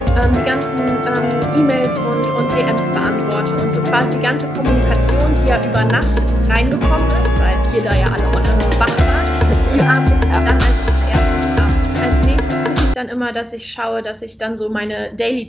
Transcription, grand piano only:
0.00 0.36 A#2 loud
0.00 0.36 G#3 medium
0.00 0.36 C#4 medium
0.00 0.20 C5 medium
0.00 0.36 C#5 loud
0.00 0.35 G5 medium
0.00 0.35 G#5 medium
0.00 0.35 A#5 medium
0.00 0.35 C6 medium
0.07 0.32 F5 medium
0.32 0.66 D3 medium
0.32 0.67 C4 medium
0.32 0.68 F4 medium
0.32 0.68 E5 loud
0.75 1.07 D3 medium
0.75 1.08 C4 medium
0.75 1.09 F4 medium
0.75 1.09 E5 medium
1.14 2.02 D3 medium
1.14 2.02 C4 medium
1.14 2.03 F4 medium
1.14 1.24 E5 medium
1.24 2.07 F5 medium
2.49 2.83 D3 medium
2.49 2.83 C4 medium
2.49 2.84 F4 medium
2.49 2.84 E5 loud
2.91 3.67 D3 medium
2.91 3.67 C4 medium
2.91 2.99 E4 medium
2.91 3.69 G4 medium
3.00 3.71 F4 medium
3.84 4.51 D3 medium
3.84 4.52 C4 medium
3.84 4.52 F4 medium
3.84 4.53 E5 medium
4.65 4.99 A#2 loud
4.65 4.99 G#3 loud
4.65 5.00 C#4 loud
4.65 5.01 C5 loud
5.07 5.40 A#2 medium
5.07 5.40 G#3 medium
5.07 5.41 C#4 medium
5.07 5.42 F4 medium
5.46 6.34 A#2 medium
5.46 6.35 G#3 medium
5.46 6.35 C#4 medium
5.46 6.36 C5 medium
6.81 7.15 A#2 loud
6.81 7.16 G#3 loud
6.81 7.16 C#4 loud
6.81 7.17 C#5 loud
7.24 7.99 A#2 medium
7.24 8.00 G#3 medium
7.24 8.00 C#4 medium
7.24 8.01 C#5 loud
8.16 8.83 A#2 medium
8.16 8.84 G#3 medium
8.16 8.85 C#4 medium
8.16 8.26 G#4 medium
8.26 8.49 A#4 medium
8.45 8.60 G#4 medium
8.45 8.60 F5 medium
8.61 8.72 A#4 medium
8.61 8.71 G5 medium
8.72 8.87 C5 medium
8.72 8.87 G#5 medium
8.88 9.13 G#4 medium
8.88 9.13 F5 medium
8.97 9.65 D3 loud
8.97 9.65 C4 loud
8.97 9.66 F4 loud
8.97 9.66 E5 loud
9.78 10.24 D3 medium
9.78 10.25 C4 medium
9.78 10.25 F4 medium
9.78 10.26 G5 loud
10.32 11.00 D3 medium
10.32 11.00 C4 medium
10.32 11.01 F4 medium
10.32 11.01 E5 loud
11.13 11.81 D3 loud
11.13 11.81 C4 loud
11.13 11.82 F4 loud
11.13 11.82 E5 loud
11.95 12.40 D3 loud
11.95 12.41 C4 medium
11.95 12.41 F4 medium
11.95 12.42 E5 loud
12.49 12.94 D3 medium
12.49 12.94 C4 medium
12.49 12.94 F4 medium
12.49 12.94 E5 loud

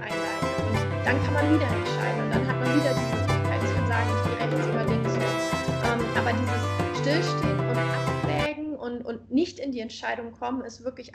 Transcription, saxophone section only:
0.11 0.28 E3 medium
0.43 0.59 C3 medium
0.75 0.92 E3 medium
1.06 1.23 E3 medium
1.39 1.55 D3 loud
1.71 1.87 F3 medium
2.02 2.18 F3 medium
2.34 2.50 G3 medium
2.65 2.82 E3 medium
2.97 3.14 C3 medium
3.29 3.45 E3 medium
3.60 3.77 E3 medium
3.92 4.09 D3 medium
4.25 4.42 F3 medium
4.57 4.73 F3 medium
4.88 5.05 G3 medium
5.19 5.36 E3 medium
5.52 5.68 C3 medium
5.83 6.00 E3 medium
6.14 6.31 E3 medium
6.46 6.63 D3 medium
6.78 6.95 F3 medium
7.11 7.28 F3 medium
7.44 7.60 G3 medium
7.75 7.92 E3 loud
8.07 8.24 C3 medium
8.39 8.46 E3 medium

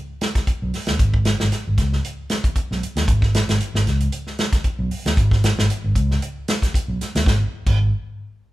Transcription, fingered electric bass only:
0.62 0.71 B1 medium
0.88 0.97 D#2 medium
1.00 1.31 G#1 loud
1.41 1.50 G#1 medium
1.67 1.76 G#1 medium
1.78 1.98 C#2 medium
2.71 2.80 B1 medium
2.82 muted fingered electric bass stroke soft
2.96 3.05 D#2 medium
3.08 3.40 G#1 loud
3.48 3.57 G#1 medium
3.74 3.84 G#1 medium
3.86 4.07 C#2 medium
4.79 4.88 B1 medium
4.91 muted fingered electric bass stroke soft
5.06 5.15 D#2 medium
5.17 5.49 G#1 loud
5.58 5.67 G#1 medium
5.84 5.93 G#1 medium
5.95 6.16 C#2 medium
6.88 6.97 B1 medium
7.01 muted fingered electric bass stroke soft
7.15 7.24 D#2 medium
7.26 7.41 G#1 medium
7.66 7.91 G#1 loud

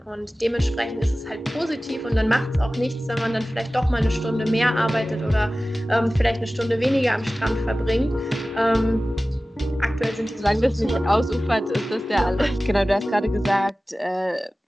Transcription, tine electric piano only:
0.58 1.37 C#4 loud
0.58 1.38 F4 loud
0.58 1.39 G#4 medium
0.63 1.40 A#4 loud
1.86 2.30 C#4 medium
1.86 2.31 F4 medium
1.86 2.32 G#4 medium
1.92 2.33 A#4 medium
2.29 3.68 C3 medium
2.29 3.69 D4 medium
2.29 3.70 D#4 medium
2.34 3.70 G4 medium
2.34 3.71 A#4 medium
4.00 4.40 D#3 loud
4.00 4.41 C#4 medium
4.00 4.41 F4 medium
4.04 4.42 F#4 loud
4.04 4.43 A#4 loud
4.66 5.29 D#3 medium
4.66 5.30 C#4 medium
4.66 5.31 F4 medium
4.71 5.30 F#4 medium
4.71 4.76 C5 medium
4.79 5.36 C#5 medium
5.27 6.67 G#2 medium
5.27 6.67 B3 medium
5.27 6.68 D#4 medium
5.32 6.69 F#4 medium
5.32 6.70 A#4 medium
7.41 7.82 C#4 medium
7.41 7.83 F4 loud
7.41 7.84 G#4 loud
7.48 7.85 A#4 loud
8.09 8.48 C#4 medium
8.09 8.49 F4 medium
8.13 8.50 G#4 medium
8.13 8.51 A#4 medium
8.71 9.15 C#4 medium
8.71 9.16 F4 medium
8.76 9.17 G#4 medium
8.76 9.18 A#4 medium
9.57 10.36 D4 medium
9.57 10.37 D#4 medium
9.61 10.38 G4 medium
9.61 10.39 A#4 medium
10.85 11.25 C#4 loud
10.85 11.26 F4 loud
10.89 11.28 F#4 loud
10.89 11.28 A#4 loud
11.53 12.16 C#4 medium
11.53 12.17 F4 medium
11.58 12.17 F#4 medium
11.58 12.19 G#4 medium
12.14 12.86 B3 medium
12.14 12.87 D#4 medium
12.18 12.88 F#4 medium
12.18 12.88 A#4 medium
13.00 13.69 B3 medium
13.00 13.69 D#4 medium
13.00 13.69 F#4 medium
13.06 13.69 A#4 medium

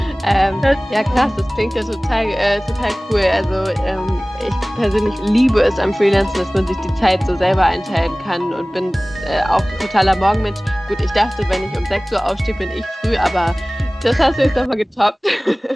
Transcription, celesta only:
0.30 0.47 G#5 medium
0.52 0.69 A#5 medium
0.74 1.04 G#5 medium
1.06 1.14 B5 medium
1.17 1.48 C#6 medium
1.50 2.00 B5 medium
2.04 2.20 G#5 medium
2.25 2.41 A#5 medium
2.46 2.77 G#5 medium
2.79 2.87 B5 medium
2.90 3.20 C#6 medium
3.23 3.31 B5 medium
3.33 3.49 A#5 medium
3.76 3.92 G#5 medium
3.98 4.14 A#5 medium
4.19 4.49 G#5 medium
4.51 4.59 B5 medium
4.62 4.93 C#6 medium
4.94 5.45 B5 medium
5.49 5.65 C#6 medium
5.70 5.87 A#5 medium
5.92 6.23 G#5 medium
6.24 6.32 B5 medium
6.35 6.65 C#6 medium
6.67 6.75 B5 medium
6.78 6.94 A#5 medium
7.21 7.37 G#5 medium
7.43 7.59 A#5 medium
7.64 7.95 G#5 medium
7.97 8.05 B5 medium
8.08 8.38 C#6 medium
8.40 8.91 B5 medium
8.94 9.11 G#6 medium
9.15 9.32 A#6 medium
9.37 9.67 G#6 medium
9.69 9.78 B6 medium
9.80 10.11 C#7 loud
10.13 10.21 B6 medium
10.23 10.40 A#6 medium
10.67 10.83 G#6 loud
10.88 11.05 A#6 medium
11.10 11.40 G#6 medium
11.42 11.50 B6 medium
11.53 11.83 C#7 medium
11.85 12.36 B6 medium
12.40 12.56 C#7 medium
12.61 12.77 A#6 medium
12.83 13.13 G#6 medium
13.15 13.23 B6 medium
13.26 13.56 C#7 medium
13.58 13.66 B6 medium
13.69 13.85 A#6 medium
14.11 14.28 G#6 medium
14.34 14.50 A#6 medium
14.55 14.66 G#6 medium

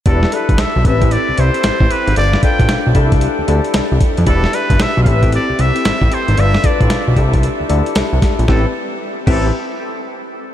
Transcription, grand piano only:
0.06 0.25 D4 medium
0.06 0.26 E4 medium
0.06 0.26 G4 medium
0.06 0.26 B4 medium
0.32 0.85 D4 medium
0.32 0.84 E4 medium
0.32 0.84 G4 medium
0.32 0.85 A4 medium
0.85 1.30 C4 medium
0.85 1.30 E4 medium
0.85 1.31 G4 medium
0.85 1.31 B4 medium
1.37 1.89 C4 medium
1.37 1.89 E4 medium
1.37 1.89 G4 medium
1.37 1.89 C5 medium
2.16 2.36 D4 medium
2.16 2.36 F4 medium
2.16 2.36 A4 medium
2.16 2.37 B4 medium
2.42 2.93 D4 medium
2.42 2.95 F4 medium
2.42 2.94 A4 medium
2.42 2.96 B4 medium
2.95 3.40 D4 medium
2.95 3.40 E4 medium
2.95 3.41 G4 medium
2.95 3.41 A4 medium
3.48 3.99 D4 medium
3.48 4.00 E4 medium
3.48 4.00 G4 medium
3.48 4.00 A4 medium
3.48 3.73 E5 medium
3.75 4.24 A5 medium
4.27 4.47 D4 medium
4.27 4.47 E4 medium
4.27 4.47 G4 medium
4.27 4.47 B4 medium
4.53 5.06 D4 medium
4.53 5.04 E4 medium
4.53 5.04 G4 medium
4.53 5.06 B4 medium
5.05 5.51 C4 medium
5.05 5.51 E4 medium
5.05 5.51 G4 medium
5.05 5.14 A4 medium
5.13 5.54 B4 medium
5.58 6.10 C4 medium
5.58 6.10 E4 medium
5.58 6.10 G4 medium
5.58 6.10 B4 medium
6.37 6.57 D4 medium
6.37 6.57 F4 medium
6.37 6.57 A4 medium
6.37 6.57 B4 medium
6.63 7.15 D4 medium
6.63 7.16 F4 medium
6.63 7.16 A4 medium
6.63 7.17 B4 medium
7.16 7.61 D4 medium
7.16 7.62 E4 medium
7.16 7.62 G4 medium
7.16 7.62 A4 medium
7.69 8.20 D4 medium
7.69 8.21 E4 medium
7.69 8.21 G4 medium
7.69 8.21 A4 medium
8.48 8.66 C4 medium
8.48 8.66 E4 medium
8.48 8.66 G4 medium
8.48 8.66 B4 medium
9.27 9.52 C4 medium
9.27 9.52 E4 medium
9.27 9.51 G4 medium
9.27 9.52 B4 medium

